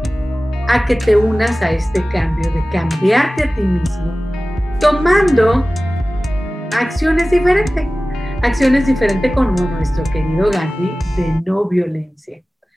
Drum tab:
HH |x---x-x-x-x-x-x-|x---x-x-x-x-x-x-|x---x-x-x-x-x-o-|
CP |----x-------x---|----x-------x---|----x-------x---|
BD |o--o---o-oo---o-|o--o---o-oo--o--|o--o---o-oo---o-|